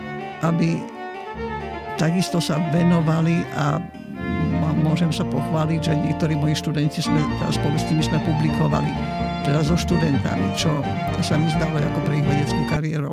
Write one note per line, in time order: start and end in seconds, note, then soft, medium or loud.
0.00 0.32 D2 soft
0.00 0.33 D2 medium
0.00 0.20 F#4 medium
0.00 0.20 F#5 medium
0.19 0.54 A3 soft
0.19 0.54 D4 soft
0.19 0.35 G4 medium
0.19 0.32 G5 soft
0.33 0.45 F#4 medium
0.33 0.44 F#5 soft
0.43 0.68 D4 medium
0.43 0.78 A4 soft
0.43 0.66 D5 medium
0.43 0.78 A5 soft
0.67 1.01 A3 soft
0.67 0.78 C4 medium
0.67 1.01 D4 soft
0.67 0.78 C5 soft
0.79 0.90 A#3 medium
0.79 0.90 A#4 soft
0.90 1.15 F#4 medium
0.90 1.24 A4 medium
0.90 1.13 F#5 medium
0.90 1.25 A5 soft
1.14 1.31 A3 soft
1.14 1.31 D4 soft
1.14 1.25 G4 medium
1.14 1.25 G5 medium
1.25 1.31 A4 medium
1.25 1.36 A5 medium
1.36 1.73 D2 medium
1.36 1.72 D2 soft
1.36 1.48 A#4 medium
1.36 1.48 A#5 medium
1.49 1.60 A4 medium
1.49 1.60 A5 medium
1.60 1.93 A#3 soft
1.60 1.94 D4 soft
1.60 1.94 F4 soft
1.60 1.65 G4 medium
1.60 1.72 G5 medium
1.72 1.77 F4 medium
1.72 1.83 F5 medium
1.83 1.97 A4 medium
1.83 2.17 A#4 soft
1.83 2.18 F5 soft
1.83 1.95 A5 medium
1.94 2.21 G4 medium
1.94 2.02 G5 soft
2.06 2.40 A#3 soft
2.06 2.40 D4 soft
2.06 2.40 F4 soft
2.17 2.29 F4 medium
2.17 2.29 F5 medium
2.28 2.52 D4 medium
2.28 2.64 A#4 soft
2.28 2.36 D5 medium
2.28 2.64 F5 medium
2.51 2.70 A#3 soft
2.51 2.70 D4 soft
2.51 2.66 D#4 medium
2.51 2.70 F4 soft
2.51 2.63 D#5 medium
2.64 2.75 F4 medium
2.64 2.75 F5 medium
2.75 3.13 C2 medium
2.75 3.12 C2 soft
2.75 2.99 D#4 medium
2.75 2.99 D#5 medium
2.98 3.14 D4 medium
2.98 3.34 D#4 soft
2.98 3.34 G4 soft
2.98 3.10 D5 medium
3.11 3.22 D#4 medium
3.11 3.22 D#5 medium
3.22 3.46 F4 medium
3.22 3.58 C5 medium
3.22 3.58 D#5 soft
3.22 3.45 F5 medium
3.45 3.81 D#4 soft
3.45 3.69 G4 medium
3.45 3.81 G4 soft
3.45 3.69 G5 medium
3.69 4.04 C5 soft
3.69 4.04 D#5 soft
3.94 4.11 D#4 soft
3.94 4.11 G4 soft
4.15 5.08 F1 medium
4.15 5.08 F2 medium
4.15 5.08 F2 soft
4.15 4.49 F4 medium
4.15 5.08 A4 medium
4.15 5.08 C5 soft
4.15 4.50 F5 medium
4.41 4.75 A3 soft
4.41 4.75 C4 soft
4.41 4.75 F4 soft
4.52 4.62 D#4 medium
4.52 4.64 D#5 medium
4.63 4.75 D4 medium
4.63 4.76 D5 medium
4.76 4.81 D#4 medium
4.76 4.88 D#5 soft
4.86 5.05 A3 soft
4.86 5.06 C4 soft
4.86 4.91 D4 medium
4.86 5.06 F4 soft
4.86 4.93 D5 medium
5.00 5.12 C4 medium
5.00 5.07 C5 soft
5.11 5.60 A#1 soft
5.11 5.60 A#2 soft
5.11 5.56 A#2 soft
5.11 5.35 A#3 medium
5.11 5.59 A#4 soft
5.11 5.36 A#4 medium
5.11 5.59 D5 soft
5.35 5.54 A#3 soft
5.35 5.59 C4 medium
5.35 5.54 D4 soft
5.35 5.54 F4 soft
5.35 5.45 C5 soft
5.60 6.85 F1 soft
5.60 6.85 F2 soft
5.60 6.81 F2 soft
5.60 6.79 D4 medium
5.60 6.55 A#4 soft
5.60 6.55 D5 soft
5.60 6.79 D5 medium
5.85 6.20 A#3 soft
5.85 6.20 D4 soft
5.85 6.20 F4 soft
6.34 6.51 A#3 soft
6.34 6.51 D4 soft
6.34 6.51 F4 soft
6.57 6.85 A4 soft
6.57 6.84 C5 soft
6.82 6.99 A3 soft
6.82 7.00 C4 soft
6.82 7.00 F4 soft
7.05 7.14 A#1 medium
7.05 7.14 A#2 medium
7.05 7.27 A#2 medium
7.05 7.13 A#3 medium
7.05 7.19 D4 medium
7.05 7.10 D6 loud
7.05 7.11 D6 medium
7.17 7.28 C4 medium
7.17 7.23 C6 medium
7.17 7.30 C6 medium
7.28 7.37 A#1 medium
7.28 7.37 A#2 medium
7.28 7.51 A#2 medium
7.28 7.39 A#3 medium
7.28 7.37 A#3 medium
7.28 7.41 A#5 loud
7.28 7.35 A#5 medium
7.40 7.54 A3 medium
7.40 7.52 A5 medium
7.40 7.54 A5 medium
7.52 7.61 A#1 medium
7.52 7.61 A#2 medium
7.52 7.75 A#2 medium
7.52 7.77 G3 medium
7.52 7.61 A#3 medium
7.52 7.87 A#3 medium
7.52 7.88 D4 medium
7.52 7.88 F4 medium
7.52 7.76 G5 medium
7.75 7.85 A#1 medium
7.75 7.85 A#2 medium
7.75 7.99 A#2 medium
7.75 7.98 F3 medium
7.75 7.85 A#3 medium
7.75 8.00 F5 medium
7.75 8.00 F5 loud
7.98 8.09 A#1 medium
7.98 8.08 A#2 medium
7.98 8.22 A#2 medium
7.98 8.11 A#3 medium
7.98 8.08 A#3 medium
7.98 8.35 A#3 soft
7.98 8.35 D4 soft
7.98 8.35 F4 medium
7.98 8.12 A#5 medium
8.11 8.24 A3 medium
8.11 8.25 A5 medium
8.22 8.32 A#1 medium
8.22 8.32 A#2 medium
8.22 8.46 A#2 medium
8.22 8.34 G3 medium
8.22 8.32 A#3 medium
8.22 8.36 G5 medium
8.34 8.47 A3 medium
8.34 8.48 A5 medium
8.34 8.42 A5 medium
8.45 8.56 D2 medium
8.45 8.56 D3 medium
8.45 8.69 D3 medium
8.45 8.69 A#3 loud
8.45 8.56 A#3 medium
8.45 8.71 A#5 medium
8.45 8.56 A#5 loud
8.69 8.79 D2 medium
8.69 8.79 D3 medium
8.69 8.93 D3 medium
8.69 8.81 A3 medium
8.69 8.80 A#3 medium
8.69 8.83 A5 medium
8.69 8.84 A5 medium
8.81 8.93 G3 medium
8.81 8.95 G5 medium
8.81 8.96 G5 medium
8.94 9.03 D2 medium
8.94 9.03 D3 medium
8.94 9.17 D3 medium
8.94 9.76 F3 medium
8.94 9.03 A#3 medium
8.94 9.29 A#3 medium
8.94 9.30 D4 medium
8.94 9.30 F4 medium
8.94 9.78 F5 loud
8.94 9.77 F5 medium
9.19 9.27 D2 medium
9.19 9.27 D3 medium
9.19 9.40 D3 medium
9.19 9.27 A#3 medium
9.42 9.50 D2 medium
9.42 9.51 D3 medium
9.42 9.64 D3 medium
9.42 9.50 A#3 medium
9.42 9.77 A#3 soft
9.42 9.77 D4 soft
9.42 9.77 F4 medium
9.66 9.74 D2 medium
9.66 9.74 D3 medium
9.66 9.88 D3 medium
9.66 9.74 A#3 medium
9.88 9.98 G1 medium
9.88 10.11 G2 medium
9.88 9.98 G2 medium
9.88 9.98 G3 medium
9.88 10.00 A#3 medium
9.88 10.00 A#5 loud
9.88 10.01 A#5 medium
10.01 10.06 A3 medium
10.01 10.06 A5 medium
10.01 10.14 A5 medium
10.12 10.22 G1 medium
10.12 10.35 G2 medium
10.12 10.22 G2 medium
10.12 10.17 G3 medium
10.12 10.22 G3 medium
10.12 10.17 G5 medium
10.12 10.18 G5 medium
10.24 10.39 F3 medium
10.24 10.37 F5 medium
10.36 10.45 G1 medium
10.36 10.58 G2 medium
10.36 10.45 G2 medium
10.36 10.60 D#3 medium
10.36 10.45 G3 medium
10.36 10.71 A#3 medium
10.36 10.71 D4 medium
10.36 10.71 G4 medium
10.36 10.60 D#5 loud
10.36 10.60 D#5 medium
10.60 10.69 G1 medium
10.60 10.81 G2 medium
10.60 10.68 G2 medium
10.60 10.83 D3 medium
10.60 10.69 G3 medium
10.60 10.68 D5 medium
10.60 10.84 D5 loud
10.83 10.92 G1 medium
10.83 10.92 G2 medium
10.83 11.05 G2 medium
10.83 10.94 G3 medium
10.83 10.93 G3 medium
10.83 11.18 A#3 soft
10.83 11.18 D4 soft
10.83 11.18 G4 medium
10.83 10.88 G5 medium
10.83 10.96 G5 loud
10.95 11.07 F3 medium
10.95 11.07 F5 medium
11.07 11.15 G1 medium
11.07 11.15 G2 medium
11.07 11.28 G2 medium
11.07 11.18 D#3 medium
11.07 11.17 G3 medium
11.07 11.19 D#5 medium
11.18 11.29 F3 medium
11.18 11.31 F5 medium
11.30 11.39 A#1 medium
11.30 11.38 A#2 medium
11.30 11.52 A#2 medium
11.30 11.38 G3 medium
11.30 11.40 G3 medium
11.30 11.54 G5 loud
11.30 11.54 G5 medium
11.53 11.62 A#1 medium
11.53 11.61 A#2 medium
11.53 11.75 A#2 medium
11.53 11.66 F3 medium
11.53 11.63 G3 medium
11.53 11.66 F5 medium
11.64 11.75 D#3 medium
11.64 11.78 D#5 medium
11.76 11.85 A#1 medium
11.76 11.85 A#2 medium
11.76 11.99 A#2 medium
11.76 12.21 D3 medium
11.76 11.86 G3 medium
11.76 12.11 A#3 medium
11.76 12.12 D4 medium
11.76 12.12 G4 medium
11.76 12.23 D5 medium
11.76 12.24 D5 medium
12.00 12.09 A#1 medium
12.00 12.08 A#2 medium
12.00 12.22 A#2 medium
12.00 12.10 G3 medium
12.22 12.32 A#1 medium
12.22 12.32 A#2 medium
12.22 12.45 A#2 medium
12.22 12.45 G3 medium
12.22 12.34 G3 medium
12.22 12.58 A#3 soft
12.22 12.58 D4 soft
12.22 12.58 G4 medium
12.22 12.47 G5 loud
12.26 12.34 G5 medium
12.45 12.56 A#1 medium
12.45 12.55 A#2 medium
12.45 12.69 A#2 medium
12.45 12.56 G3 medium
12.45 12.69 A#3 medium
12.45 12.70 A#5 loud
12.45 12.71 A#5 medium
12.69 12.77 F1 medium
12.69 12.77 F2 medium
12.69 12.77 A3 medium
12.69 12.77 D4 loud
12.69 12.77 D6 loud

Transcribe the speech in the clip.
aby takisto sa venovali a môžem sa pochváliť, že niektorí moji študenti sme, teda spolu s nimi sme publikovali teda so študentami, čo sa mi zdalo ako pre ich vedeckú kariéru